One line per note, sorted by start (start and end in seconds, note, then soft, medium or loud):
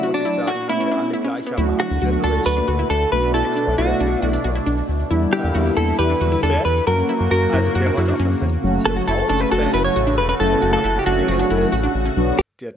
0.00 0.34 F#3 medium
0.00 0.34 A3 medium
0.00 0.34 D4 medium
0.00 0.14 E4 medium
0.00 0.34 F#4 medium
0.00 0.19 F#4 medium
0.14 0.48 D4 medium
0.25 0.41 E4 medium
0.47 0.64 D4 medium
0.47 0.69 F#4 medium
0.69 1.22 A3 medium
0.69 1.22 B3 medium
0.69 1.22 C#4 medium
0.69 0.77 E4 medium
0.69 1.10 E4 medium
0.69 1.22 E4 medium
0.80 0.89 C#4 medium
0.91 1.08 D4 medium
1.13 1.22 E4 medium
1.25 1.41 C#4 medium
1.47 1.55 B3 medium
1.58 1.73 D2 loud
1.58 3.10 D3 medium
1.58 1.84 F#3 medium
1.58 5.07 A3 medium
1.58 1.84 A3 medium
1.58 1.84 D4 medium
1.58 1.74 E4 medium
1.58 1.84 F#4 loud
1.58 3.10 F#4 medium
1.79 1.96 D4 medium
1.79 2.25 F#4 medium
1.91 1.98 D2 medium
2.02 2.17 D2 loud
2.02 2.55 F#3 medium
2.02 2.55 A3 medium
2.02 2.55 D4 medium
2.02 2.18 F#4 medium
2.02 2.55 F#4 medium
2.24 2.39 D2 medium
2.24 2.40 D4 medium
2.24 2.44 A4 medium
2.46 2.61 D2 loud
2.46 2.54 F#4 medium
2.46 2.90 B4 loud
2.57 2.65 D4 medium
2.68 2.83 D2 loud
2.68 2.76 F#4 medium
2.79 2.87 E4 medium
2.90 3.05 D2 loud
2.90 3.06 D4 medium
2.90 3.10 A4 loud
3.12 3.43 B1 medium
3.12 5.09 B2 medium
3.12 3.65 A3 medium
3.12 3.65 B3 medium
3.12 3.65 D4 medium
3.12 5.09 D4 medium
3.12 3.65 F#4 medium
3.12 3.34 B4 medium
3.34 3.50 E4 medium
3.34 3.75 A4 medium
3.56 3.72 D4 medium
3.67 3.75 B1 loud
3.78 3.94 B1 loud
3.78 4.31 A3 medium
3.78 4.31 B3 medium
3.78 4.31 D4 medium
3.78 4.31 E4 medium
3.78 4.25 F#4 medium
3.78 3.94 F#4 medium
4.00 4.16 B1 loud
4.00 4.17 D4 medium
4.22 4.38 B1 loud
4.22 4.40 E4 medium
4.22 4.30 F#4 medium
4.33 4.41 D4 medium
4.44 4.60 B1 loud
4.44 4.52 F#4 medium
4.55 4.64 E4 medium
4.66 4.82 B1 loud
4.66 4.83 D4 medium
4.88 5.04 D2 loud
5.10 5.26 E2 loud
5.10 6.85 D3 medium
5.10 6.85 G3 medium
5.10 5.37 G3 medium
5.10 5.37 B3 medium
5.10 5.37 D4 medium
5.10 6.85 E4 medium
5.10 5.27 E4 medium
5.10 5.37 E4 loud
5.33 5.49 D4 medium
5.33 5.74 G4 medium
5.44 5.51 E2 medium
5.54 5.70 E2 loud
5.54 6.07 G3 medium
5.54 6.07 B3 medium
5.54 6.07 D4 medium
5.54 6.07 E4 medium
5.54 5.71 F#4 medium
5.77 5.92 E2 loud
5.77 5.93 E4 medium
5.77 5.98 A4 medium
5.99 6.14 E2 loud
5.99 6.07 G4 medium
5.99 6.40 B4 loud
6.10 6.18 D4 medium
6.21 6.36 E2 loud
6.21 6.29 F#4 medium
6.32 6.40 E4 medium
6.43 6.58 E2 loud
6.43 6.59 D4 medium
6.43 6.65 A4 loud
6.65 6.80 E2 medium
6.65 6.85 B4 loud
6.87 7.02 F#2 loud
6.87 8.62 C#3 medium
6.87 7.13 F#3 medium
6.87 7.13 A#3 medium
6.87 8.62 A#3 medium
6.87 7.13 C#4 medium
6.87 7.13 F#4 medium
6.87 8.62 F#4 medium
6.87 7.03 F#4 medium
6.87 7.30 A#4 loud
7.09 7.25 E4 medium
7.20 7.28 F#2 loud
7.31 7.47 F#2 loud
7.31 7.84 F#3 medium
7.31 7.84 A#3 medium
7.31 7.84 C#4 medium
7.31 7.84 F#4 medium
7.31 7.47 F#4 medium
7.31 7.93 A#4 medium
7.53 7.69 F#2 loud
7.53 7.69 E4 medium
7.75 7.91 F#2 loud
7.75 7.83 F#4 medium
7.86 7.94 D4 medium
7.97 8.13 F#2 loud
7.97 8.05 E4 medium
8.08 8.16 D4 medium
8.19 8.35 F#2 loud
8.19 8.36 C#4 medium
8.41 8.57 E2 medium
8.63 8.79 F#1 loud
8.63 12.13 C#3 medium
8.63 9.03 F#3 medium
8.63 12.13 A3 medium
8.63 9.03 A3 medium
8.63 9.03 C#4 medium
8.63 9.03 F#4 loud
8.63 12.41 F#4 medium
8.85 9.01 F#1 loud
8.85 9.02 F#4 medium
8.85 8.97 A4 medium
8.96 9.01 F#4 medium
9.07 9.23 F#1 loud
9.07 9.24 E4 medium
9.07 9.28 A4 medium
9.29 9.45 F#1 loud
9.29 9.36 F#3 medium
9.29 9.36 A3 medium
9.29 9.36 C#4 medium
9.29 9.46 D4 medium
9.29 9.36 F#4 medium
9.29 9.41 A4 medium
9.41 9.93 F#3 medium
9.41 9.93 A3 medium
9.41 9.93 C#4 medium
9.41 9.93 F#4 medium
9.41 9.51 B4 loud
9.52 9.67 F#1 loud
9.52 9.60 F#4 medium
9.52 9.73 A4 loud
9.63 9.71 D4 medium
9.74 9.89 F#1 loud
9.74 9.90 E4 medium
9.74 9.84 B4 loud
9.85 10.15 C#5 loud
9.96 10.19 A1 medium
9.96 10.04 F#4 medium
10.07 10.23 D4 medium
10.18 10.33 E1 medium
10.18 10.28 B4 loud
10.29 10.37 C#4 medium
10.29 10.34 B4 loud
10.40 10.55 F#1 loud
10.40 10.80 F#3 medium
10.40 10.79 A3 medium
10.40 10.80 C#4 medium
10.40 10.80 E4 medium
10.40 10.72 A4 loud
10.62 10.77 F#1 loud
10.62 10.78 F#4 medium
10.73 10.97 A4 loud
10.84 10.99 F#1 medium
10.84 11.00 E4 medium
10.99 11.06 G4 medium
11.06 11.21 F#1 loud
11.06 11.13 F#3 medium
11.06 11.13 A3 medium
11.06 11.13 C#4 medium
11.06 11.22 D4 medium
11.06 11.13 F#4 medium
11.06 11.90 F#4 medium
11.17 11.70 F#3 medium
11.17 11.70 A3 medium
11.17 11.70 C#4 medium
11.17 11.70 F#4 medium
11.28 11.44 F#1 loud
11.28 11.36 F#4 medium
11.39 11.47 D4 medium
11.50 11.66 F#1 loud
11.50 11.67 E4 medium
11.72 11.88 A1 loud
11.72 11.80 F#4 medium
11.83 12.00 D4 medium
11.94 12.10 A1 medium
12.05 12.14 C#4 medium
12.16 12.32 B1 loud
12.16 12.41 D3 medium
12.16 12.41 F#3 loud
12.16 12.41 B3 medium
12.16 12.41 D4 medium
12.16 12.41 F#4 loud